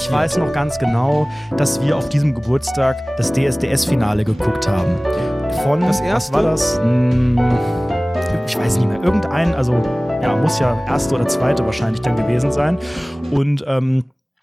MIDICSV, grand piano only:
0, 0, Header, 1, 2, 480
1, 0, Start_track
1, 0, Key_signature, 2, "major"
1, 0, Tempo, 389864
1, 1069, Time_signature, 3, 2, 24, 8
1, 16467, End_track
2, 0, Start_track
2, 0, Title_t, "Grand piano"
2, 0, Program_c, 0, 0
2, 74, Note_on_c, 0, 73, 72
2, 380, Note_off_c, 0, 73, 0
2, 394, Note_on_c, 0, 74, 96
2, 409, Note_on_c, 0, 52, 62
2, 420, Note_on_c, 0, 57, 56
2, 423, Note_on_c, 0, 62, 59
2, 424, Note_on_c, 0, 66, 71
2, 566, Note_off_c, 0, 52, 0
2, 572, Note_off_c, 0, 57, 0
2, 573, Note_off_c, 0, 62, 0
2, 573, Note_off_c, 0, 66, 0
2, 865, Note_on_c, 0, 76, 73
2, 902, Note_off_c, 0, 74, 0
2, 1036, Note_on_c, 0, 78, 90
2, 1057, Note_off_c, 0, 76, 0
2, 1110, Note_off_c, 0, 78, 0
2, 1338, Note_on_c, 0, 81, 82
2, 1860, Note_on_c, 0, 49, 64
2, 1866, Note_on_c, 0, 54, 54
2, 1871, Note_on_c, 0, 59, 56
2, 1872, Note_on_c, 0, 64, 70
2, 1963, Note_off_c, 0, 81, 0
2, 2316, Note_on_c, 0, 74, 80
2, 2478, Note_off_c, 0, 49, 0
2, 2480, Note_off_c, 0, 54, 0
2, 2483, Note_off_c, 0, 59, 0
2, 2483, Note_off_c, 0, 64, 0
2, 3291, Note_on_c, 0, 78, 87
2, 3321, Note_off_c, 0, 74, 0
2, 3457, Note_on_c, 0, 76, 84
2, 3472, Note_off_c, 0, 78, 0
2, 3782, Note_on_c, 0, 74, 78
2, 3788, Note_off_c, 0, 76, 0
2, 3975, Note_on_c, 0, 54, 49
2, 3978, Note_on_c, 0, 49, 57
2, 3986, Note_on_c, 0, 64, 67
2, 3987, Note_on_c, 0, 59, 55
2, 4697, Note_off_c, 0, 54, 0
2, 4698, Note_off_c, 0, 49, 0
2, 4702, Note_off_c, 0, 64, 0
2, 4703, Note_off_c, 0, 59, 0
2, 4764, Note_on_c, 0, 49, 57
2, 4766, Note_on_c, 0, 54, 57
2, 4776, Note_on_c, 0, 59, 55
2, 4779, Note_on_c, 0, 62, 63
2, 4909, Note_off_c, 0, 49, 0
2, 4910, Note_off_c, 0, 54, 0
2, 4915, Note_off_c, 0, 59, 0
2, 4916, Note_off_c, 0, 62, 0
2, 5180, Note_off_c, 0, 74, 0
2, 5421, Note_on_c, 0, 71, 87
2, 5428, Note_on_c, 0, 66, 65
2, 5436, Note_on_c, 0, 64, 67
2, 5732, Note_off_c, 0, 71, 0
2, 5733, Note_on_c, 0, 74, 80
2, 5897, Note_off_c, 0, 74, 0
2, 5907, Note_on_c, 0, 73, 77
2, 6072, Note_off_c, 0, 73, 0
2, 6090, Note_on_c, 0, 73, 64
2, 6158, Note_off_c, 0, 66, 0
2, 6163, Note_off_c, 0, 64, 0
2, 6198, Note_off_c, 0, 73, 0
2, 6213, Note_on_c, 0, 74, 99
2, 6226, Note_on_c, 0, 69, 65
2, 6227, Note_on_c, 0, 66, 61
2, 6367, Note_off_c, 0, 66, 0
2, 6372, Note_on_c, 0, 52, 53
2, 6377, Note_on_c, 0, 57, 53
2, 6379, Note_on_c, 0, 62, 51
2, 6385, Note_on_c, 0, 66, 57
2, 6692, Note_on_c, 0, 76, 77
2, 6699, Note_off_c, 0, 74, 0
2, 6816, Note_off_c, 0, 69, 0
2, 6849, Note_off_c, 0, 52, 0
2, 6851, Note_off_c, 0, 57, 0
2, 6852, Note_off_c, 0, 62, 0
2, 6855, Note_off_c, 0, 66, 0
2, 6857, Note_off_c, 0, 76, 0
2, 6865, Note_on_c, 0, 78, 94
2, 6879, Note_on_c, 0, 72, 68
2, 6880, Note_on_c, 0, 69, 68
2, 6933, Note_off_c, 0, 78, 0
2, 7162, Note_off_c, 0, 72, 0
2, 7166, Note_on_c, 0, 81, 90
2, 7181, Note_on_c, 0, 72, 60
2, 7186, Note_on_c, 0, 78, 71
2, 7606, Note_off_c, 0, 69, 0
2, 7766, Note_off_c, 0, 81, 0
2, 7774, Note_off_c, 0, 72, 0
2, 7776, Note_off_c, 0, 78, 0
2, 7819, Note_on_c, 0, 52, 60
2, 7819, Note_on_c, 0, 57, 55
2, 7823, Note_on_c, 0, 62, 48
2, 7829, Note_on_c, 0, 66, 63
2, 8129, Note_on_c, 0, 74, 94
2, 8152, Note_on_c, 0, 71, 64
2, 8153, Note_on_c, 0, 69, 63
2, 8293, Note_off_c, 0, 52, 0
2, 8293, Note_off_c, 0, 57, 0
2, 8295, Note_off_c, 0, 62, 0
2, 8298, Note_off_c, 0, 66, 0
2, 8728, Note_off_c, 0, 74, 0
2, 8740, Note_off_c, 0, 71, 0
2, 8741, Note_off_c, 0, 69, 0
2, 9080, Note_on_c, 0, 78, 93
2, 9102, Note_on_c, 0, 69, 70
2, 9103, Note_on_c, 0, 71, 70
2, 9235, Note_on_c, 0, 52, 64
2, 9236, Note_on_c, 0, 57, 52
2, 9246, Note_on_c, 0, 62, 53
2, 9248, Note_on_c, 0, 67, 69
2, 9526, Note_off_c, 0, 78, 0
2, 9695, Note_off_c, 0, 69, 0
2, 9696, Note_off_c, 0, 71, 0
2, 9722, Note_off_c, 0, 52, 0
2, 9722, Note_off_c, 0, 57, 0
2, 9727, Note_off_c, 0, 62, 0
2, 9728, Note_off_c, 0, 67, 0
2, 9733, Note_on_c, 0, 77, 93
2, 9754, Note_on_c, 0, 72, 69
2, 9759, Note_on_c, 0, 69, 62
2, 10041, Note_on_c, 0, 75, 90
2, 10047, Note_off_c, 0, 69, 0
2, 10052, Note_off_c, 0, 77, 0
2, 10062, Note_on_c, 0, 67, 61
2, 10066, Note_on_c, 0, 69, 56
2, 10483, Note_off_c, 0, 72, 0
2, 10512, Note_off_c, 0, 69, 0
2, 10517, Note_on_c, 0, 60, 58
2, 10519, Note_on_c, 0, 55, 62
2, 10527, Note_on_c, 0, 65, 50
2, 10531, Note_on_c, 0, 69, 64
2, 10951, Note_off_c, 0, 75, 0
2, 10961, Note_off_c, 0, 67, 0
2, 11133, Note_off_c, 0, 60, 0
2, 11134, Note_off_c, 0, 55, 0
2, 11138, Note_off_c, 0, 65, 0
2, 11140, Note_off_c, 0, 69, 0
2, 11169, Note_on_c, 0, 71, 81
2, 11191, Note_on_c, 0, 62, 59
2, 11191, Note_on_c, 0, 67, 59
2, 11479, Note_on_c, 0, 74, 72
2, 11489, Note_off_c, 0, 71, 0
2, 11642, Note_on_c, 0, 73, 83
2, 11652, Note_off_c, 0, 74, 0
2, 11712, Note_off_c, 0, 73, 0
2, 11920, Note_off_c, 0, 62, 0
2, 11921, Note_off_c, 0, 67, 0
2, 11962, Note_on_c, 0, 74, 79
2, 11974, Note_on_c, 0, 52, 70
2, 11974, Note_on_c, 0, 57, 51
2, 11981, Note_on_c, 0, 62, 61
2, 11984, Note_on_c, 0, 67, 64
2, 12023, Note_off_c, 0, 74, 0
2, 12122, Note_on_c, 0, 74, 77
2, 12413, Note_off_c, 0, 74, 0
2, 12428, Note_on_c, 0, 76, 85
2, 12490, Note_off_c, 0, 76, 0
2, 12580, Note_off_c, 0, 52, 0
2, 12580, Note_off_c, 0, 57, 0
2, 12583, Note_off_c, 0, 62, 0
2, 12584, Note_off_c, 0, 67, 0
2, 12598, Note_on_c, 0, 78, 94
2, 12606, Note_on_c, 0, 49, 67
2, 12607, Note_on_c, 0, 54, 57
2, 12610, Note_on_c, 0, 59, 63
2, 12618, Note_on_c, 0, 64, 75
2, 12621, Note_on_c, 0, 71, 73
2, 12625, Note_on_c, 0, 73, 73
2, 12669, Note_off_c, 0, 78, 0
2, 12885, Note_off_c, 0, 49, 0
2, 12886, Note_off_c, 0, 54, 0
2, 12887, Note_off_c, 0, 59, 0
2, 12891, Note_off_c, 0, 64, 0
2, 12891, Note_on_c, 0, 81, 101
2, 12903, Note_off_c, 0, 73, 0
2, 12921, Note_on_c, 0, 73, 66
2, 12921, Note_on_c, 0, 76, 59
2, 13353, Note_off_c, 0, 71, 0
2, 13408, Note_on_c, 0, 49, 73
2, 13412, Note_on_c, 0, 54, 61
2, 13413, Note_on_c, 0, 59, 57
2, 13418, Note_on_c, 0, 64, 67
2, 13504, Note_off_c, 0, 81, 0
2, 13520, Note_off_c, 0, 73, 0
2, 13520, Note_off_c, 0, 76, 0
2, 13858, Note_on_c, 0, 74, 96
2, 13887, Note_on_c, 0, 66, 54
2, 13887, Note_on_c, 0, 69, 56
2, 14014, Note_off_c, 0, 49, 0
2, 14016, Note_off_c, 0, 54, 0
2, 14017, Note_off_c, 0, 59, 0
2, 14019, Note_off_c, 0, 64, 0
2, 14050, Note_on_c, 0, 54, 64
2, 14058, Note_on_c, 0, 59, 58
2, 14062, Note_on_c, 0, 64, 55
2, 14062, Note_on_c, 0, 67, 72
2, 14325, Note_off_c, 0, 54, 0
2, 14329, Note_off_c, 0, 59, 0
2, 14331, Note_off_c, 0, 64, 0
2, 14331, Note_off_c, 0, 67, 0
2, 14772, Note_off_c, 0, 74, 0
2, 14787, Note_off_c, 0, 66, 0
2, 14787, Note_off_c, 0, 69, 0
2, 14826, Note_on_c, 0, 78, 85
2, 14835, Note_on_c, 0, 52, 58
2, 14842, Note_on_c, 0, 57, 61
2, 14849, Note_on_c, 0, 62, 58
2, 14851, Note_on_c, 0, 69, 75
2, 14887, Note_off_c, 0, 78, 0
2, 14999, Note_on_c, 0, 76, 82
2, 15286, Note_off_c, 0, 76, 0
2, 15303, Note_on_c, 0, 74, 67
2, 15310, Note_off_c, 0, 69, 0
2, 15329, Note_on_c, 0, 69, 51
2, 15334, Note_on_c, 0, 66, 55
2, 15444, Note_off_c, 0, 52, 0
2, 15448, Note_off_c, 0, 57, 0
2, 15451, Note_off_c, 0, 62, 0
2, 16429, Note_off_c, 0, 66, 0
2, 16431, Note_off_c, 0, 69, 0
2, 16467, Note_off_c, 0, 74, 0
2, 16467, End_track
0, 0, End_of_file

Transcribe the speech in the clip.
ich weiß noch ganz genau, dass wir auf diesem Geburtstag das DSDS-Finale geguckt haben. Von Das erste? was war das? Hm, ich weiß nicht mehr. Irgendein, also ja, muss ja erste oder zweite wahrscheinlich dann gewesen sein. Und ähm,